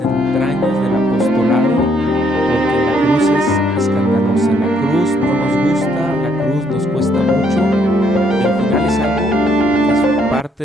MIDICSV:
0, 0, Header, 1, 5, 480
1, 0, Start_track
1, 0, Tempo, 573614
1, 33, Time_signature, 3, 2, 24, 8
1, 3873, Tempo, 592885
1, 5793, Tempo, 579151
1, 8615, End_track
2, 0, Start_track
2, 0, Title_t, "Viola"
2, 0, Program_c, 0, 41
2, 36, Note_on_c, 0, 65, 51
2, 528, Note_on_c, 0, 63, 42
2, 540, Note_off_c, 0, 65, 0
2, 766, Note_on_c, 0, 67, 50
2, 779, Note_off_c, 0, 63, 0
2, 1008, Note_on_c, 0, 65, 56
2, 1021, Note_off_c, 0, 67, 0
2, 1485, Note_off_c, 0, 65, 0
2, 1492, Note_on_c, 0, 63, 65
2, 2887, Note_off_c, 0, 63, 0
2, 2913, Note_on_c, 0, 62, 59
2, 3156, Note_on_c, 0, 60, 55
2, 3169, Note_off_c, 0, 62, 0
2, 3393, Note_on_c, 0, 58, 56
2, 3406, Note_off_c, 0, 60, 0
2, 3868, Note_on_c, 0, 62, 53
2, 3880, Note_off_c, 0, 58, 0
2, 4345, Note_off_c, 0, 62, 0
2, 4349, Note_on_c, 0, 60, 37
2, 4774, Note_off_c, 0, 60, 0
2, 4831, Note_on_c, 0, 65, 46
2, 5068, Note_on_c, 0, 63, 38
2, 5081, Note_off_c, 0, 65, 0
2, 5305, Note_on_c, 0, 62, 37
2, 5318, Note_off_c, 0, 63, 0
2, 5552, Note_on_c, 0, 60, 32
2, 5564, Note_off_c, 0, 62, 0
2, 5786, Note_off_c, 0, 60, 0
2, 5791, Note_on_c, 0, 69, 45
2, 5913, Note_on_c, 0, 72, 42
2, 5925, Note_off_c, 0, 69, 0
2, 6029, Note_on_c, 0, 77, 45
2, 6041, Note_off_c, 0, 72, 0
2, 6159, Note_on_c, 0, 79, 39
2, 6172, Note_off_c, 0, 77, 0
2, 6272, Note_on_c, 0, 77, 44
2, 6285, Note_off_c, 0, 79, 0
2, 6394, Note_on_c, 0, 72, 39
2, 6407, Note_off_c, 0, 77, 0
2, 6509, Note_on_c, 0, 69, 43
2, 6521, Note_off_c, 0, 72, 0
2, 6639, Note_on_c, 0, 72, 42
2, 6652, Note_off_c, 0, 69, 0
2, 6754, Note_on_c, 0, 77, 44
2, 6767, Note_off_c, 0, 72, 0
2, 6873, Note_on_c, 0, 79, 46
2, 6886, Note_off_c, 0, 77, 0
2, 6996, Note_on_c, 0, 77, 40
2, 7008, Note_off_c, 0, 79, 0
2, 7116, Note_on_c, 0, 72, 41
2, 7128, Note_off_c, 0, 77, 0
2, 7230, Note_off_c, 0, 72, 0
2, 7235, Note_on_c, 0, 77, 48
2, 7353, Note_on_c, 0, 81, 45
2, 7366, Note_off_c, 0, 77, 0
2, 7480, Note_on_c, 0, 77, 47
2, 7493, Note_off_c, 0, 81, 0
2, 7595, Note_on_c, 0, 81, 48
2, 7607, Note_off_c, 0, 77, 0
2, 7715, Note_on_c, 0, 77, 46
2, 7727, Note_off_c, 0, 81, 0
2, 7839, Note_on_c, 0, 81, 42
2, 7851, Note_off_c, 0, 77, 0
2, 7955, Note_on_c, 0, 77, 44
2, 7967, Note_off_c, 0, 81, 0
2, 8079, Note_on_c, 0, 81, 43
2, 8091, Note_off_c, 0, 77, 0
2, 8200, Note_on_c, 0, 77, 47
2, 8213, Note_off_c, 0, 81, 0
2, 8313, Note_on_c, 0, 81, 46
2, 8326, Note_off_c, 0, 77, 0
2, 8434, Note_on_c, 0, 77, 43
2, 8447, Note_off_c, 0, 81, 0
2, 8559, Note_on_c, 0, 81, 44
2, 8572, Note_off_c, 0, 77, 0
2, 8615, Note_off_c, 0, 81, 0
2, 8615, End_track
3, 0, Start_track
3, 0, Title_t, "Ambient pad"
3, 0, Program_c, 1, 92
3, 0, Note_on_c, 1, 60, 48
3, 0, Note_on_c, 1, 63, 43
3, 0, Note_on_c, 1, 72, 42
3, 1480, Note_off_c, 1, 63, 0
3, 1481, Note_off_c, 1, 60, 0
3, 1482, Note_off_c, 1, 72, 0
3, 1486, Note_on_c, 1, 70, 49
3, 1489, Note_on_c, 1, 65, 50
3, 1491, Note_on_c, 1, 55, 48
3, 2914, Note_off_c, 1, 65, 0
3, 2918, Note_on_c, 1, 62, 53
3, 4349, Note_off_c, 1, 70, 0
3, 4351, Note_off_c, 1, 62, 0
3, 4357, Note_on_c, 1, 74, 43
3, 4359, Note_on_c, 1, 51, 46
3, 5788, Note_on_c, 1, 57, 54
3, 5788, Note_on_c, 1, 72, 51
3, 5789, Note_on_c, 1, 65, 48
3, 5796, Note_off_c, 1, 55, 0
3, 5797, Note_off_c, 1, 74, 0
3, 5798, Note_off_c, 1, 51, 0
3, 7198, Note_off_c, 1, 72, 0
3, 7234, Note_on_c, 1, 74, 49
3, 8615, Note_off_c, 1, 57, 0
3, 8615, Note_off_c, 1, 65, 0
3, 8615, Note_off_c, 1, 74, 0
3, 8615, End_track
4, 0, Start_track
4, 0, Title_t, "Upright piano"
4, 0, Program_c, 2, 0
4, 0, Control_c, 2, 64, 127
4, 33, Note_on_c, 2, 36, 42
4, 48, Control_c, 2, 64, 0
4, 191, Control_c, 2, 64, 127
4, 284, Note_on_c, 2, 60, 38
4, 522, Note_on_c, 2, 72, 40
4, 668, Note_off_c, 2, 60, 0
4, 769, Note_on_c, 2, 63, 38
4, 907, Note_off_c, 2, 72, 0
4, 1007, Note_on_c, 2, 72, 41
4, 1151, Note_off_c, 2, 63, 0
4, 1245, Note_on_c, 2, 60, 39
4, 1389, Note_off_c, 2, 72, 0
4, 1449, Note_off_c, 2, 36, 0
4, 1484, Note_off_c, 2, 60, 0
4, 1486, Note_on_c, 2, 39, 54
4, 1497, Control_c, 2, 64, 0
4, 1643, Control_c, 2, 64, 127
4, 1733, Note_on_c, 2, 55, 42
4, 1967, Note_on_c, 2, 70, 43
4, 2110, Note_off_c, 2, 55, 0
4, 2205, Note_on_c, 2, 67, 45
4, 2344, Note_off_c, 2, 70, 0
4, 2443, Note_on_c, 2, 70, 43
4, 2581, Note_off_c, 2, 67, 0
4, 2682, Note_on_c, 2, 55, 44
4, 2819, Note_off_c, 2, 70, 0
4, 2879, Note_off_c, 2, 39, 0
4, 2907, Note_on_c, 2, 43, 59
4, 2915, Note_off_c, 2, 55, 0
4, 2927, Control_c, 2, 64, 0
4, 3057, Control_c, 2, 64, 127
4, 3155, Note_on_c, 2, 55, 39
4, 3395, Note_on_c, 2, 70, 43
4, 3538, Note_off_c, 2, 55, 0
4, 3643, Note_on_c, 2, 67, 40
4, 3779, Note_off_c, 2, 70, 0
4, 3882, Note_on_c, 2, 70, 33
4, 4019, Note_off_c, 2, 67, 0
4, 4115, Note_on_c, 2, 55, 30
4, 4256, Note_off_c, 2, 70, 0
4, 4313, Note_off_c, 2, 43, 0
4, 4351, Note_off_c, 2, 55, 0
4, 4354, Note_on_c, 2, 36, 43
4, 4365, Control_c, 2, 64, 0
4, 4478, Control_c, 2, 64, 127
4, 4595, Note_on_c, 2, 55, 27
4, 4835, Note_on_c, 2, 74, 30
4, 4978, Note_off_c, 2, 55, 0
4, 5077, Note_on_c, 2, 67, 28
4, 5217, Note_off_c, 2, 74, 0
4, 5306, Note_on_c, 2, 74, 29
4, 5458, Note_off_c, 2, 67, 0
4, 5551, Note_on_c, 2, 55, 28
4, 5694, Note_off_c, 2, 74, 0
4, 5763, Note_off_c, 2, 36, 0
4, 5786, Note_on_c, 2, 41, 47
4, 5792, Note_off_c, 2, 55, 0
4, 5809, Control_c, 2, 64, 0
4, 5909, Note_on_c, 2, 57, 33
4, 5928, Control_c, 2, 64, 127
4, 6030, Note_on_c, 2, 72, 38
4, 6105, Note_off_c, 2, 57, 0
4, 6152, Note_on_c, 2, 57, 34
4, 6225, Note_off_c, 2, 72, 0
4, 6273, Note_on_c, 2, 55, 32
4, 6346, Note_off_c, 2, 57, 0
4, 6392, Note_on_c, 2, 57, 33
4, 6395, Note_off_c, 2, 55, 0
4, 6517, Note_on_c, 2, 65, 36
4, 6586, Note_off_c, 2, 57, 0
4, 6631, Note_on_c, 2, 57, 37
4, 6708, Note_off_c, 2, 65, 0
4, 6749, Note_on_c, 2, 72, 36
4, 6825, Note_off_c, 2, 57, 0
4, 6871, Note_on_c, 2, 70, 35
4, 6943, Note_off_c, 2, 72, 0
4, 6991, Note_on_c, 2, 72, 38
4, 6992, Note_off_c, 2, 70, 0
4, 7112, Note_on_c, 2, 57, 39
4, 7184, Note_off_c, 2, 72, 0
4, 7197, Note_off_c, 2, 41, 0
4, 7225, Note_on_c, 2, 38, 48
4, 7232, Note_off_c, 2, 57, 0
4, 7249, Control_c, 2, 64, 0
4, 7344, Note_on_c, 2, 57, 37
4, 7381, Control_c, 2, 64, 127
4, 7463, Note_on_c, 2, 74, 37
4, 7545, Note_off_c, 2, 57, 0
4, 7584, Note_on_c, 2, 57, 36
4, 7665, Note_off_c, 2, 74, 0
4, 7709, Note_on_c, 2, 55, 36
4, 7785, Note_off_c, 2, 57, 0
4, 7825, Note_on_c, 2, 57, 34
4, 7835, Note_off_c, 2, 55, 0
4, 7942, Note_on_c, 2, 65, 35
4, 8024, Note_off_c, 2, 57, 0
4, 8063, Note_on_c, 2, 57, 38
4, 8141, Note_off_c, 2, 65, 0
4, 8183, Note_on_c, 2, 74, 39
4, 8261, Note_off_c, 2, 57, 0
4, 8311, Note_on_c, 2, 72, 39
4, 8380, Note_off_c, 2, 74, 0
4, 8427, Note_on_c, 2, 74, 41
4, 8432, Note_off_c, 2, 72, 0
4, 8548, Note_on_c, 2, 57, 39
4, 8615, Note_off_c, 2, 38, 0
4, 8615, Note_off_c, 2, 57, 0
4, 8615, Note_off_c, 2, 74, 0
4, 8615, End_track
5, 0, Start_track
5, 0, Title_t, "Cello"
5, 0, Program_c, 3, 42
5, 280, Note_on_c, 3, 55, 59
5, 1011, Note_on_c, 3, 57, 69
5, 1024, Note_off_c, 3, 55, 0
5, 1370, Note_on_c, 3, 58, 61
5, 1382, Note_off_c, 3, 57, 0
5, 1486, Note_off_c, 3, 58, 0
5, 1729, Note_on_c, 3, 60, 75
5, 2453, Note_on_c, 3, 62, 79
5, 2466, Note_off_c, 3, 60, 0
5, 2804, Note_on_c, 3, 63, 70
5, 2817, Note_off_c, 3, 62, 0
5, 2917, Note_off_c, 3, 63, 0
5, 3155, Note_on_c, 3, 55, 66
5, 3631, Note_on_c, 3, 57, 68
5, 3643, Note_off_c, 3, 55, 0
5, 3872, Note_on_c, 3, 58, 66
5, 3885, Note_off_c, 3, 57, 0
5, 4345, Note_on_c, 3, 62, 59
5, 4358, Note_off_c, 3, 58, 0
5, 4833, Note_on_c, 3, 60, 46
5, 4845, Note_off_c, 3, 62, 0
5, 5312, Note_off_c, 3, 60, 0
5, 5552, Note_on_c, 3, 53, 46
5, 5793, Note_on_c, 3, 55, 64
5, 5805, Note_off_c, 3, 53, 0
5, 7223, Note_on_c, 3, 57, 70
5, 7236, Note_off_c, 3, 55, 0
5, 7714, Note_on_c, 3, 62, 69
5, 7727, Note_off_c, 3, 57, 0
5, 8432, Note_off_c, 3, 62, 0
5, 8439, Note_on_c, 3, 58, 68
5, 8615, Note_off_c, 3, 58, 0
5, 8615, End_track
0, 0, End_of_file